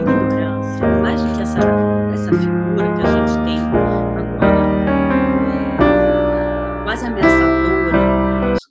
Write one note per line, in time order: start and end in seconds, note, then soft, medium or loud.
0.00 0.12 C2 soft
0.00 0.13 G2 soft
0.00 0.13 E3 soft
0.00 0.12 G3 soft
0.00 0.12 B3 medium
0.00 0.07 C4 soft
0.00 0.07 C5 medium
0.06 0.82 G#2 soft
0.06 0.85 C4 medium
0.06 0.82 D#4 soft
0.06 0.83 C5 soft
0.81 1.56 D#2 soft
0.81 1.59 A#3 medium
0.81 1.57 G4 soft
0.81 1.57 C#5 soft
0.81 1.57 D#5 soft
1.57 2.99 G#2 soft
1.57 2.32 G#3 medium
1.57 3.00 G#4 soft
1.57 3.00 C5 soft
1.57 3.01 D#5 soft
2.32 2.81 F3 medium
2.79 3.04 G#3 medium
3.02 3.71 D#2 soft
3.02 3.75 A#3 medium
3.02 3.72 G4 soft
3.02 3.72 A#4 soft
3.02 3.73 D#5 soft
3.72 4.41 A#1 soft
3.72 4.44 G#3 medium
3.72 4.41 F4 soft
3.72 4.40 A#4 soft
3.72 4.42 D5 soft
4.40 5.76 D#2 soft
4.40 4.88 G3 medium
4.40 5.77 D#4 soft
4.40 5.77 A#4 soft
4.40 5.77 D#5 soft
4.87 5.11 C#4 medium
5.10 5.81 C4 medium
5.78 7.18 B1 soft
5.78 7.23 D4 medium
5.78 7.19 F4 soft
5.78 7.19 G4 soft
5.78 7.20 D5 soft
7.21 7.90 C2 soft
7.21 7.91 E4 medium
7.21 7.92 G4 soft
7.21 7.93 C5 soft
7.91 8.58 C2 soft
7.91 8.44 G3 medium
7.91 8.58 E4 soft
7.91 8.58 G4 soft
7.91 8.58 C5 soft
8.42 8.58 B3 medium